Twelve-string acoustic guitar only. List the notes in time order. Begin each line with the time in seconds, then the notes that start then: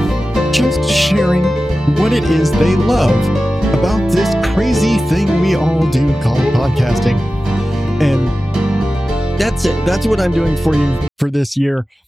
0.07 F3 A#3 D4 G4
0.21 F3 A#3 D4 G4
0.34 D3 F3 C4 D4 A4
0.61 F3 C4 D4 A4
0.75 C4 D4 A4
0.88 D3 F3 C4 D4 A4
1.16 F3 C4 D4 A4
1.56 C4 D4 A4
1.69 F3 C4 D4 A4
1.96 D3 F3 C4 D4 A4
2.24 F3 C4 D4 A4
2.39 C4 D4 A4
2.53 G2 D3 F3 A#3 D4 G4
2.80 F3 A#3 D4 G4
2.93 F3 A#3 D4 G4
3.08 G2 D3 F3 A#3 D4 G4
3.35 F3 A#3 D4 G4
3.62 A2 E3 G3 C#4 E4 A4
3.75 G3 C#4 E4 A4
3.87 G3 C#4 E4 A4
4.16 A2 E3 G3 C#4 E4 A4
4.43 G3 C#4 E4 A4
4.57 G3 C#4 E4 A4
4.71 D3 F3 C4 D4 A4
4.98 F3 C4 D4 A4
5.26 D3 F3 C4 D4 A4
5.39 C4 D4 A4
5.53 F3 C4 D4 A4
5.94 C4 D4 A4
6.07 F3 C4 D4 A4
6.34 D3 F3 C4 D4 A4
6.62 F3 C4 D4 A4
6.76 C4 D4 A4
6.89 G2 D3 F3 A#3 D4 G4
7.17 F3 A#3 D4 G4
7.45 G2 D3 F3 A#3 D4 G4
7.58 F3 A#3 D4 G4
7.72 F3 A#3 D4 G4
8.12 F3 A#3 D4 G4
8.26 F3 A#3 D4 G4
8.54 G2 D3 F3 A#3 D4 G4
8.81 F3 A#3 D4 G4
8.95 F3 A#3 D4 G4
9.08 F3 C4 D4 A4
9.37 F3 C4 D4 A4
9.63 F3 C4 D4 A4
9.77 C4 D4 A4
9.90 F3 C4 D4 A4
10.32 C4 D4 A4
10.45 F3 C4 D4 A4
10.72 F3 C4 D4 A4
11.01 F3 C4 D4 A4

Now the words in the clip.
Just sharing what it is they love about this crazy thing we all do called podcasting. And that's it. That's what I'm doing for you for this year